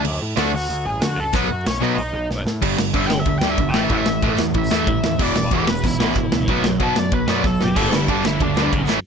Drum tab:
CC |x-------|--------|x-------|--------|
RD |--------|--------|--x-x-x-|x-x-x-x-|
HH |--o-o-o-|o-o-o---|--------|--------|
SD |--o---o-|--o---oo|-o-o-o-o|-o-o-o-o|
BD |--------|o-------|o-o-o-o-|o-o-o-o-|

CC |x-------|--------|x-------|
RD |--x-x-x-|x-x-x---|--x-x-x-|
HH |--------|--------|--------|
SD |-o-o-o-o|-o-o-ooo|-o-o-o-o|
BD |o-o-o-o-|o-o-o-o-|o-o-o-o-|